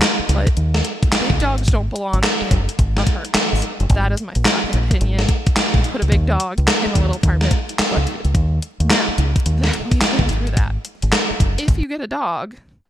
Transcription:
0.02 snare, clap, closed hi-hat
0.19 muted fingered electric bass stroke
0.29 C#2, closed hi-hat
0.47 kick, closed hi-hat
0.57 D#2, closed hi-hat
0.74 snare
0.85 closed hi-hat
1.03 kick, closed hi-hat
1.12 muted fingered electric bass stroke, snare, clap, closed hi-hat
1.30 C#2, kick
1.40 G#1, closed hi-hat
1.58 closed hi-hat
1.68 kick, closed hi-hat
1.96 closed hi-hat
2.13 G#1, closed hi-hat
2.23 snare, clap, closed hi-hat
2.41 muted fingered electric bass stroke
2.51 F#1, kick, closed hi-hat
2.69 closed hi-hat
2.79 G#1, kick, closed hi-hat
2.97 snare
3.07 kick, closed hi-hat
3.25 closed hi-hat
3.34 muted fingered electric bass stroke, snare, clap, closed hi-hat
3.53 G#1
3.62 closed hi-hat
3.80 F#1, closed hi-hat
3.90 G#1, kick, closed hi-hat
4.17 closed hi-hat
4.35 A#1, closed hi-hat
4.45 snare, clap, closed hi-hat
4.64 muted fingered electric bass stroke
4.73 A#1, closed hi-hat
4.91 kick, closed hi-hat
5.01 G#1, closed hi-hat
5.19 snare
5.29 kick, closed hi-hat
5.46 kick, closed hi-hat
5.56 muted fingered electric bass stroke, snare, clap, closed hi-hat
5.74 A#1, kick
5.84 closed hi-hat
6.02 C#2, closed hi-hat
6.12 D#2, kick, closed hi-hat
6.40 closed hi-hat
6.58 C#2, closed hi-hat
6.68 snare, clap, closed hi-hat
6.86 muted fingered electric bass stroke
6.95 D#2, kick, closed hi-hat
7.13 closed hi-hat
7.23 D#2, kick, closed hi-hat
7.41 snare
7.51 kick, closed hi-hat
7.69 closed hi-hat
7.79 muted fingered electric bass stroke, snare, clap, closed hi-hat
7.97 C#2
8.07 closed hi-hat
8.25 C#2, closed hi-hat
8.35 D#2, kick, closed hi-hat
8.62 closed hi-hat
8.80 D#2, closed hi-hat
8.90 snare, clap, closed hi-hat
9.08 muted fingered electric bass stroke
9.18 C#2, closed hi-hat
9.36 kick, closed hi-hat
9.46 D#2, closed hi-hat
9.64 snare
9.73 closed hi-hat
9.91 kick, closed hi-hat
10.01 muted fingered electric bass stroke, snare, clap, closed hi-hat
10.19 C#2, kick
10.29 G#1, closed hi-hat
10.47 closed hi-hat
10.57 kick, closed hi-hat
10.85 closed hi-hat
11.02 G#1, closed hi-hat
11.12 snare, clap, closed hi-hat
11.31 muted fingered electric bass stroke
11.40 F#1, kick, closed hi-hat
11.58 closed hi-hat
11.68 G#1, kick, closed hi-hat

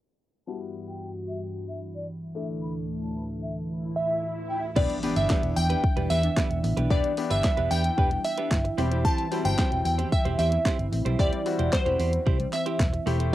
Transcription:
0.47 G2 E3 G3 B3 E4 F#4 A5
0.88 G5
1.28 E5
1.68 E5
1.95 D5
2.35 D2 A2 A3 D4 E4 A4 E5
2.62 B5, swell
3.02 A5
3.42 E5
3.96 E5
4.50 G5
4.76 E1 E3 B3 D4 E4 G4 B4 D5, kick, crash, impact
4.90 G3, closed hi-hat
5.03 B3 D4 E4 G4 B4, open hi-hat
5.16 G1 B3 D4 G4 B4 E5, closed hi-hat
5.29 B3 D4 G4 B4, kick, snare, clap
5.43 E1, muted clean electric guitar stroke, closed hi-hat
5.56 E2 G5, muted clean electric guitar stroke, open hi-hat
5.70 B3 D4 G4 B4, closed hi-hat
5.83 muted clean electric guitar stroke, kick
5.97 E1 G3 B3 D4 G4 B4, closed hi-hat
6.10 E2 B3 D4 G4 B4 E5, open hi-hat
6.23 D4, muted clean electric guitar stroke, closed hi-hat
6.37 B3 D4 E4 G4 B4, kick, snare, clap
6.50 E1, muted clean electric guitar stroke, closed hi-hat
6.64 A1 B3, muted clean electric guitar stroke, open hi-hat
6.77 B1 G3 B3 D4 G4 B4, closed hi-hat
6.90 E3 B3 D4 E4 G4 B4 D5, kick
7.04 G3, muted clean electric guitar stroke, closed hi-hat
7.17 B3 D4 E4 G4, muted clean electric guitar stroke, open hi-hat
7.30 G1 B3 D4 G4 B4 E5, closed hi-hat
7.44 muted clean electric guitar stroke, kick, snare, clap
7.57 E1 B3 D4 G4 B4, closed hi-hat
7.71 E2 B3 D4 G4 B4 G5, open hi-hat
7.84 muted clean electric guitar stroke, closed hi-hat
7.97 E1 B3 D4 G4 B4, kick
8.11 G3, muted clean electric guitar stroke, closed hi-hat
8.24 B3 E5, muted clean electric guitar stroke, open hi-hat
8.38 B3 D4 G4 B4, closed hi-hat
8.51 G1 E4, muted clean electric guitar stroke, kick, snare, clap
8.65 muted clean electric guitar stroke, closed hi-hat
8.78 E1 E3 G3 C4 E4 G4 C5, open hi-hat
8.91 G3 C4 E4 G4 C5, closed hi-hat
9.05 E3 C4 E4 G4 C5 A5, kick
9.18 G3, closed hi-hat
9.31 F#3 G3 C4 E4 G4 C5, open hi-hat
9.45 G1 C4 E4 G4 C5 G5, closed hi-hat
9.58 C4 E4 G4 C5, kick, snare, clap
9.72 E1, muted clean electric guitar stroke, closed hi-hat
9.85 E2 G5, muted clean electric guitar stroke, open hi-hat
9.98 C4 E4 G4 C5, closed hi-hat
10.12 E5, muted clean electric guitar stroke, kick
10.25 E1 G3 C4 E4 G4 C5, closed hi-hat
10.38 E2 C4 E4 G4 C5 E5, open hi-hat
10.52 E4, muted clean electric guitar stroke, closed hi-hat
10.65 C4 E4 G4 C5 E5, kick, snare, clap
10.79 G1, muted clean electric guitar stroke, closed hi-hat
10.92 A1 C4, muted clean electric guitar stroke, open hi-hat
11.05 B1 G3 C4 E4 G4 C5, closed hi-hat
11.19 E1 E3 G3 C4 E4 G4 C5 D5, kick
11.32 G3, muted clean electric guitar stroke, closed hi-hat
11.46 G3 C4 E4 F#4, muted clean electric guitar stroke, open hi-hat
11.59 E1 C4 E4 G4 C5, closed hi-hat
11.73 C5, kick, snare, clap
11.86 E1 C4 E4 G4 C5, closed hi-hat
11.99 E2 C4 E4 G4 C5, open hi-hat
12.13 muted clean electric guitar stroke, closed hi-hat
12.26 C2 C4 E4 G4 C5, kick
12.39 G3, muted clean electric guitar stroke, closed hi-hat
12.53 C4 E5, muted clean electric guitar stroke, clap, open hi-hat
12.66 C4 E4 G4 C5, closed hi-hat
12.80 E1 E5, kick, snare, clap
12.93 muted clean electric guitar stroke, closed hi-hat
13.06 E1 A3 C4 E4 G4 C5, open hi-hat
13.19 A3 E4 G4 C5, closed hi-hat

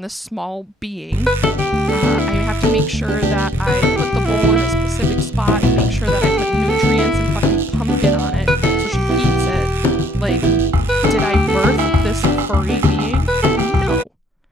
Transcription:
1.12 G1, high conga, long guiro
1.27 B4
1.42 B3 D4 G4 A4, high conga, short guiro
1.58 G4, high conga, short guiro
1.73 D2, high conga, long guiro
1.88 B3 D4 G4 A4
2.02 D2 B3 D4 G4, high conga, short guiro
2.18 E4, short guiro
2.33 G1, high conga, long guiro
2.63 B3 D4 A4, high conga, short guiro
2.78 high conga, short guiro
2.93 D2, high conga, long guiro
3.08 B3 D4 G4
3.22 D2 B3 D4 G4, high conga, short guiro
3.38 short guiro
3.53 E1, high conga, long guiro
3.67 B4, high conga
3.82 B3 E4 G4 A4, high conga, short guiro
3.96 G4, high conga, short guiro
4.13 B1, high conga, long guiro
4.25 B3 E4 A4
4.43 B1 B3 E4 G4, high conga, short guiro
4.56 E4, short guiro
4.72 E1, high conga, long guiro
5.02 B3 E4 G4, high conga, short guiro
5.18 high conga, short guiro
5.33 B1, long guiro
5.47 B3 E4 G4, low conga
5.63 B1 B3 E4 F#4, low conga, short guiro
5.78 low conga, short guiro
5.93 G1, high conga, long guiro
6.08 B4, high conga
6.22 B3 D4 G4 A4, high conga, short guiro
6.38 G4, short guiro
6.53 D2, high conga, long guiro
6.68 B3 D4 G4 A4
6.83 D2 B3 D4 A4, high conga, short guiro
6.98 E4, short guiro
7.12 G1, high conga, long guiro
7.28 high conga
7.43 B3 D4 E4, high conga, short guiro
7.58 short guiro
7.73 D2, high conga, long guiro
7.88 B3 D4 G4 B4
8.02 D2 B3 D4 G4 D5, high conga, short guiro
8.18 F#5, short guiro
8.34 E1, high conga, long guiro
8.47 B4, high conga
8.63 B3 E4 G4 A4, high conga, short guiro
8.79 short guiro
8.93 B1 G4, high conga, long guiro
9.09 B3 E4 G4
9.24 B1 B3 E4 G4, high conga, short guiro
9.39 short guiro
9.53 E1, high conga, long guiro
9.84 B3 E4 G4, high conga, short guiro
9.99 high conga, short guiro
10.13 B1, high conga, long guiro
10.28 B3 E4 G4
10.42 A1 B3 E4 G4, high conga, short guiro
10.59 G1, short guiro
10.73 G1, bombo low, bombo rim, high conga, long guiro
10.89 B4
11.03 B3 D4 G4 A4, bombo rim, high conga, short guiro
11.18 G4, bombo rim, high conga, short guiro
11.34 D2, bombo low, bombo rim, high conga, long guiro
11.47 B3 D4 G4 A4
11.63 D2 B3 D4 G4, bombo rim, high conga, short guiro
11.78 E4, bombo rim, short guiro
11.94 G1, bombo low, bombo rim, high conga, long guiro
12.23 B3 D4 G4, bombo rim, high conga, short guiro
12.38 bombo rim, short guiro
12.53 D2, bombo low, bombo rim, high conga, long guiro
12.69 B3 D4 G4
12.83 D2 B3 D4 G4, bombo low, bombo rim, high conga, short guiro
12.99 bombo rim, short guiro
13.14 E1, bombo low, bombo rim, high conga, long guiro
13.28 B4
13.42 B3 E4 G4 A4, bombo rim, high conga, short guiro
13.57 G4, bombo rim, high conga, short guiro
13.74 B1, bombo low, bombo rim, high conga, long guiro
13.88 B3 E4 G4 B4

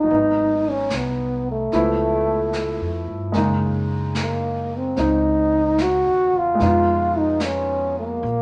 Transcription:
Already playing: G#3 A#3 C#4 D#4
0.04 F#3
0.09 G#1 B3, brush sweep
0.15 D#4
0.70 C#4
0.90 C2, snare, hi-hat pedal
0.96 B3
1.51 A3
1.72 C#2 F3 A3 B3 E4, brush sweep, snare
2.53 snare, hi-hat pedal
2.81 F2
3.07 G2
3.32 F#2 C#3 G#3 A#3, brush sweep, snare
3.37 D#4
4.15 snare, hi-hat pedal
4.22 A#3
4.76 C4
4.96 C#2 C4 D#4, brush sweep, snare
5.01 D#4
5.78 F#4, snare, hi-hat pedal
6.07 D#2
6.33 E2 F4
6.55 B2 G#3
6.60 F2 D#4, brush sweep, snare
6.66 F4
7.18 D#4
7.40 C#4, snare, hi-hat pedal
7.99 A#3
8.21 A#1, brush sweep

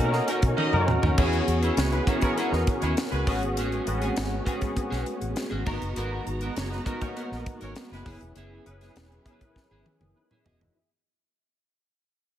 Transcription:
Already playing: B2 A#3 C#4 D#4 A#4
0.00 F#4 A4
0.05 A#4
0.12 A#3 F#4 D#5, muted clean electric guitar stroke, snare
0.28 C#4 D#4 A#4, closed hi-hat
0.42 B2, muted clean electric guitar stroke, kick, closed hi-hat
0.57 A#3 C#4 D#4 F#4 A#4 D#5, high tom
0.73 F#2 C#4 D#4 F#4 A#4, muted clean electric guitar stroke, mid tom
0.87 E2, muted clean electric guitar stroke, mid tom
1.02 D#2 C#4 D#4 A#4, floor tom
1.16 E2 E3 G#3 B3 C#4 E4 F#4 G#4 C#5, kick, crash
1.33 closed hi-hat
1.47 E2, muted clean electric guitar stroke, closed hi-hat
1.62 C#4 E4 G#4 B4 E5, closed hi-hat
1.77 C#2 G#3 E4 C#5, snare, closed hi-hat
1.92 G#3 E4 B4, muted clean electric guitar stroke, closed hi-hat
2.07 B3 C#4 E4 F#4 G#4 A#4, kick, closed hi-hat
2.21 G#3 B3 C#4 E4 F#4 A#4 C#5, kick, closed hi-hat
2.36 G#3 C#4 E4 G#4 C#5, closed hi-hat
2.52 E2 D#4 B4 D#5, muted clean electric guitar stroke, snare
2.67 muted clean electric guitar stroke, kick, closed hi-hat
2.81 D#2 G#3 E4 G#4 C#5, closed hi-hat
2.85 C#4
2.97 snare, closed hi-hat
3.11 C#2 G#3 F#4 B4, muted clean electric guitar stroke, closed hi-hat
3.26 A1 G#3 A3 B3 C#4 F#4 G#4, kick, open hi-hat
3.42 G#1, muted clean electric guitar stroke, closed hi-hat
3.57 A1 C#4 F#4 G#4, closed hi-hat
3.72 closed hi-hat
3.87 A1 B3 C4 F#4 B4, closed hi-hat
3.94 C#4
4.02 C#4 F#4 G#4, closed hi-hat
4.16 G#1, snare, closed hi-hat
4.33 muted clean electric guitar stroke
4.46 B3 C4 C#4 F#4 G#4, kick, closed hi-hat
4.53 C#4
4.61 muted clean electric guitar stroke, kick, closed hi-hat
4.76 muted clean electric guitar stroke, kick, closed hi-hat
4.90 B1 C#4 F#4 G#4, snare, closed hi-hat
5.06 muted clean electric guitar stroke, closed hi-hat
5.21 A1, muted clean electric guitar stroke, closed hi-hat
5.36 muted clean electric guitar stroke, snare, closed hi-hat
5.50 G#1 C#4 F#4 G#4
5.66 G#3 A#3 B3 D#4 F#4 A#4 A#5, kick, crash
5.73 B3
5.81 F#1, muted clean electric guitar stroke, closed hi-hat
5.96 G#1 F#3 B3 D#4 F#4 A#4 B4, closed hi-hat
6.26 G#1, muted clean electric guitar stroke, closed hi-hat
6.41 B3 F#4 A#4 D#5, closed hi-hat
6.56 F#1 C#4 A#4 C#5, muted clean electric guitar stroke, snare, closed hi-hat
6.70 F#3 D#4 B4, muted clean electric guitar stroke, snare
6.85 B3 D#4 F#4 A#4, kick, closed hi-hat
7.01 A#3 C#4 D#4 F#4 A#4 C#5, muted clean electric guitar stroke, kick, closed hi-hat
7.07 B3
7.16 B3 C#4 F#4 A#4 C#5, closed hi-hat
7.31 A#1 B3 A#4 D#5, muted clean electric guitar stroke, snare
7.46 muted clean electric guitar stroke, kick, closed hi-hat
7.61 G#1 B3 C#4 F#4 A#4 C#5, closed hi-hat
7.76 muted clean electric guitar stroke, snare, closed hi-hat
7.91 F#1 G#3 E4 B4, muted clean electric guitar stroke, snare
8.05 F#1 F#3 B3 C#4 E4 G#4 B4, kick, open hi-hat
8.21 E1, muted clean electric guitar stroke, closed hi-hat
8.36 F#1 B3 E4 G#4, closed hi-hat
8.66 F#1 C#4 E4 G#4 B4, muted clean electric guitar stroke, closed hi-hat
8.81 B3 E4 G#4, snare, closed hi-hat
8.96 E1, muted clean electric guitar stroke, snare, closed hi-hat
9.11 muted clean electric guitar stroke, closed hi-hat
9.25 B3 C#4 E4 G#4 A#4, kick, closed hi-hat
9.32 B4
9.41 muted clean electric guitar stroke, kick, closed hi-hat
9.56 muted clean electric guitar stroke, kick, snare
9.71 G#1 B3 E4 G#4
9.86 muted clean electric guitar stroke, high tom
10.00 F#1 B3 G#4, muted clean electric guitar stroke, high tom
10.16 D#4 B4, muted clean electric guitar stroke
10.30 B3 E4 G#4 C#5, mid tom
10.44 E1 B3 E4 F#4 G#4 D#5, floor tom
10.60 G#4 E5, muted clean electric guitar stroke, floor tom

